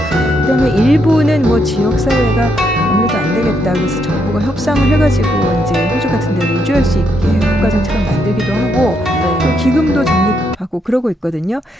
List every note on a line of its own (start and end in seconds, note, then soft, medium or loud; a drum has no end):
0.00 0.11 E5 medium
0.11 0.39 D2 loud
0.11 0.74 D3 medium
0.11 0.39 A3 medium
0.11 0.39 C4 medium
0.11 0.39 F#4 medium
0.11 2.06 F#5 medium
0.11 pandeiro medium
0.29 pandeiro soft
0.43 0.74 A3 medium
0.43 0.75 C4 soft
0.43 0.75 F#4 medium
0.43 pandeiro medium
0.58 0.74 A1 medium
0.58 pandeiro medium
0.77 1.34 A1 medium
0.77 1.40 A2 medium
0.77 pandeiro medium
0.95 1.39 A3 medium
0.95 1.39 C4 medium
0.95 1.39 F#4 medium
0.95 pandeiro soft
1.09 pandeiro medium
1.25 pandeiro medium
1.44 1.86 D2 medium
1.44 2.07 D3 medium
1.44 1.63 A3 medium
1.44 1.63 C4 medium
1.44 1.63 F#4 medium
1.44 pandeiro medium
1.61 pandeiro soft
1.76 2.21 A3 medium
1.76 2.21 C4 medium
1.76 2.21 F#4 medium
1.76 pandeiro medium
1.91 2.06 A1 loud
1.91 pandeiro medium
2.10 2.52 A1 medium
2.10 2.73 A2 medium
2.10 2.57 G4 loud
2.10 pandeiro medium
2.27 2.72 A3 medium
2.27 2.72 C4 medium
2.27 pandeiro soft
2.42 pandeiro medium
2.57 2.72 A1 medium
2.57 3.05 F#4 loud
2.57 pandeiro medium
2.76 3.33 G1 medium
2.76 3.39 G2 medium
2.76 3.21 F#3 medium
2.76 3.21 B3 medium
2.76 3.21 D4 medium
2.76 pandeiro medium
2.94 pandeiro soft
3.08 3.74 D4 medium
3.08 pandeiro medium
3.24 3.53 F#3 medium
3.24 3.53 B3 medium
3.24 3.54 D4 medium
3.24 pandeiro medium
3.42 3.99 G1 medium
3.42 4.06 D3 soft
3.42 pandeiro medium
3.60 4.04 F#3 medium
3.60 4.05 B3 medium
3.60 4.05 D4 medium
3.60 pandeiro soft
3.75 4.38 C4 medium
3.75 pandeiro medium
3.90 pandeiro medium
4.09 4.51 G1 medium
4.09 4.72 G2 medium
4.09 4.40 E3 medium
4.09 4.41 C4 medium
4.09 pandeiro medium
4.26 pandeiro soft
4.40 pandeiro medium
4.56 4.71 G2 medium
4.56 4.86 E3 medium
4.56 4.86 B3 medium
4.56 4.86 C4 medium
4.56 pandeiro medium
4.74 5.17 G1 medium
4.74 5.39 G2 soft
4.74 5.23 G4 medium
4.74 pandeiro medium
4.92 5.37 E3 medium
4.92 5.37 B3 soft
4.92 5.38 C4 medium
4.92 pandeiro soft
5.07 pandeiro medium
5.22 5.38 G2 medium
5.22 5.76 F#4 medium
5.22 pandeiro medium
5.41 5.98 A1 medium
5.41 6.05 A3 medium
5.41 5.86 C4 soft
5.41 5.87 E4 medium
5.41 5.87 B4 medium
5.41 pandeiro medium
5.59 pandeiro soft
5.74 6.40 D4 medium
5.74 pandeiro medium
5.89 6.19 C4 medium
5.89 6.19 E4 medium
5.89 6.19 B4 medium
5.89 pandeiro medium
6.08 6.64 A1 medium
6.08 6.71 E3 soft
6.08 pandeiro medium
6.26 6.70 C4 medium
6.26 6.70 E4 medium
6.26 6.70 B4 medium
6.26 pandeiro soft
6.40 7.03 C4 medium
6.40 pandeiro medium
6.55 pandeiro medium
6.74 7.17 F1 medium
6.74 7.37 F3 soft
6.74 7.19 G3 soft
6.74 7.19 C4 medium
6.74 7.19 F4 medium
6.74 pandeiro medium
6.92 pandeiro soft
7.06 pandeiro medium
7.22 7.37 F2 medium
7.22 7.51 G3 medium
7.22 7.51 C4 medium
7.22 7.51 F4 medium
7.22 pandeiro medium
7.41 7.83 F1 medium
7.41 8.04 C3 soft
7.41 7.92 D4 medium
7.41 pandeiro medium
7.58 8.02 G3 medium
7.58 8.02 C4 medium
7.58 8.03 F4 medium
7.58 pandeiro soft
7.73 pandeiro medium
7.88 8.03 F1 medium
7.88 8.36 D#4 medium
7.88 pandeiro medium
8.07 8.64 B1 medium
8.07 8.70 B2 medium
8.07 8.38 F#3 medium
8.07 8.39 A3 medium
8.07 8.39 D#4 medium
8.07 pandeiro medium
8.25 pandeiro soft
8.39 9.02 D#4 medium
8.39 pandeiro medium
8.54 8.84 F#3 medium
8.54 8.84 A3 medium
8.54 8.84 D#4 medium
8.54 pandeiro medium
8.73 9.30 D#2 medium
8.73 9.37 F#2 soft
8.73 pandeiro medium
8.91 9.35 F#3 medium
8.91 9.35 A3 medium
8.91 9.35 D#4 medium
8.91 pandeiro soft
9.06 9.40 F#4 medium
9.06 pandeiro medium
9.21 pandeiro medium
9.40 9.82 E2 medium
9.40 10.03 E3 soft
9.40 9.84 F#3 soft
9.40 9.85 B3 medium
9.40 10.06 E4 medium
9.40 9.85 E4 medium
9.40 pandeiro medium
9.57 pandeiro soft
9.71 pandeiro medium
9.87 10.02 E3 medium
9.87 10.17 F#3 medium
9.87 10.17 B3 medium
9.87 10.17 E4 medium
9.87 pandeiro medium
10.06 10.48 E2 medium
10.06 10.55 B2 medium
10.06 10.53 F#4 medium
10.06 pandeiro medium
10.23 10.55 F#3 soft
10.23 10.55 B3 medium
10.23 10.55 E4 medium
10.23 pandeiro soft
10.38 pandeiro medium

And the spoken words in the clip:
그렇군요. 그다음에 일부는 뭐 지역 사회가 아무래도 안 되겠다 그래서 정부가 협상을 해가지고 이제 호주 같은 데로 이주할 수 있게 음. 국가 정책을 만들기도 하고 네. 또 기금도 적립하고 그러고 있거든요.